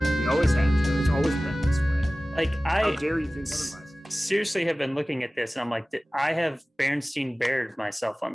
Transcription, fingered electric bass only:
Already playing: D2
0.45 C#2
1.08 E2
1.51 muted fingered electric bass stroke
1.65 C#2
2.46 C#2
3.11 B1
3.26 F#1

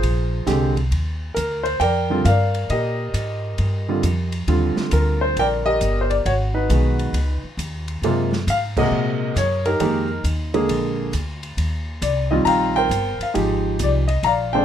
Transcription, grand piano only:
Already playing: F4 G#4 C5
0.46 D3 G#3 C4 G4
1.34 A#4
1.63 C5
1.80 A#4 D5 G5
2.10 D3 G3 C4 F4
2.25 A#4 D5 F5
2.70 G4 A#4 D#5
3.89 D3 G3 C4 F4
4.48 D3 G3 C4 F4
4.93 A#4
5.21 C5
5.39 A#4 D5 G5
5.66 G4 A#4 D#5
6.01 C5
6.10 D5
6.26 F#4 C#5
6.54 D#4 F#4 B4
6.71 D#3 G#3 B3 F#4
8.04 C3 G#3 A#3 F4
8.50 F5
8.77 C3 G#3 A#3 F#4 G#4 A#4 D#5
9.38 C#5
9.66 D#4 G4 A#4
9.80 D#3 G#3 A#3 G4
10.54 D3 G#3 A#3 G#4
12.02 D5
12.31 D#3 G3 C4 F4 D#5
12.45 F5 G5 A#5
12.76 A#4 C5 G5
13.23 F5
13.34 F3 G#3 D#4 G4
13.83 D5
14.08 D#5
14.24 D5 F5 A#5
14.53 D3 G#3 C4 D4 C5 D5 G5

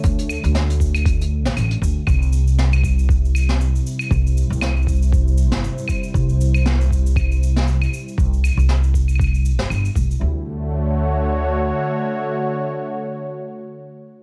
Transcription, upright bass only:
0.04 D2
0.44 D2
1.46 A1
1.57 A1
1.82 D2
2.07 C2
4.11 C2
4.50 C2
5.52 G1
6.14 C2
8.18 C2
8.57 C2
9.59 G1
9.70 G1
9.95 C2
10.21 D2

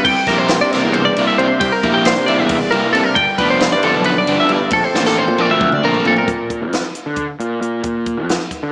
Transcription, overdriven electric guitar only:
0.28 C3 G3 A#3 E4
0.74 C3 G3 A#3 E4
1.19 C3 G3 A#3 E4
1.83 C3 G3 A#3 E4
2.28 C3 G3 A#3 E4
2.72 C3 G3 A#3 E4
3.40 D3 F3 B3 D4
3.83 D3 F3 B3 D4
4.28 D3 F3 B3 D4
4.95 A#2 F3 A#3 D4
5.38 A#2 F3 A#3 D4
5.83 A#2 F3 A#3 D4

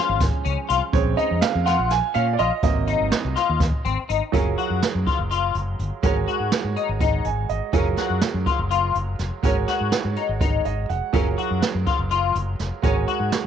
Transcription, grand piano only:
Already playing: F3 G#3 C#4 G#5
0.93 C#3 G#3 C4 C#5
1.17 D#5
1.41 F5
1.66 F#5
1.91 G#5
2.15 F5
2.33 D5
2.39 D#5
2.63 C3 F#3 A#3 D#5
4.32 F#3 F4 G#4 A#4
6.03 G#3 F#4 A#4 C#5
7.25 G#5
7.49 D#5
7.73 F#3 F4 G#4 A#4
9.43 G#3 F#4 A#4 C#5
10.65 D#5
10.90 F#5
11.13 F#3 F4 G#4 A#4
12.82 G#3 F#4 A#4 C#5

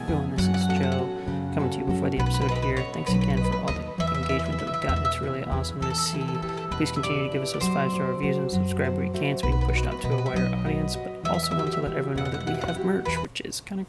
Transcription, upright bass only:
0.08 F2
0.37 F#2
1.26 F#2
1.87 F#2
2.16 B1
3.08 B1
3.69 D#2
3.98 E2
4.88 E2
5.51 E2
5.81 E2
6.42 E3
6.71 E2
7.61 F#2
8.22 F#3
8.52 F#2
9.43 B1
10.03 B2
10.33 B1
11.23 E2
11.86 E3
12.15 E2
13.07 E2

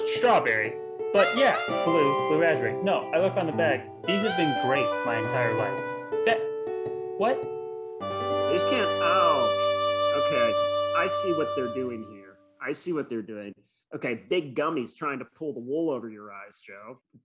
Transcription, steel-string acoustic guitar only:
Already playing: D3 D4 A4
0.15 D3
0.49 F#4
0.65 D3
0.99 A4
1.16 D3
1.68 C3 G3 C4 E4 G4
2.01 G4
2.19 C3
2.53 E4
2.69 C3
3.01 G4
3.19 B2
3.52 A2
3.71 G2
4.04 B4
4.21 G2
4.56 D4
4.73 G2
5.07 D4
5.24 B2
5.58 C3
5.78 D3
6.12 A4
6.30 D3
6.67 F#4
6.86 D3
7.22 A4
7.43 D3
8.00 G2
8.10 G3
8.20 B3
8.30 D4
8.40 B4

